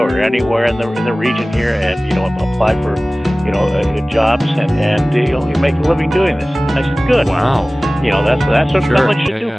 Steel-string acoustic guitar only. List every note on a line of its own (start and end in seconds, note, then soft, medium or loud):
0.00 0.45 C3 medium
0.00 0.46 G3 medium
0.00 0.45 E4 medium
0.40 1.60 A2 medium
0.68 1.60 A3 medium
0.97 1.60 E3 medium
1.26 1.60 E4 soft
1.82 2.96 F#4 medium
2.10 3.24 F#3 medium
2.39 3.53 B4 medium
2.67 3.82 D3 medium
2.96 3.88 F#4 medium
3.24 3.88 F#3 medium
3.54 3.89 B4 medium
3.83 4.97 D3 medium
4.12 5.26 C#4 medium
4.40 5.54 E3 medium
4.69 5.89 F#4 medium
4.98 5.83 D3 medium
5.27 6.15 C#4 medium
5.55 6.15 E3 medium
5.84 6.11 D3 medium
6.12 7.25 D3 medium
6.41 7.55 C#4 medium
6.70 7.83 E3 medium
6.98 7.13 G4 medium
7.13 8.11 A4 medium
7.27 8.39 D3 medium
7.55 8.68 C#4 medium
7.84 8.96 E3 medium
8.12 9.26 A4 medium
8.41 9.28 D3 medium
8.69 9.28 C#4 medium
8.97 9.28 E3 medium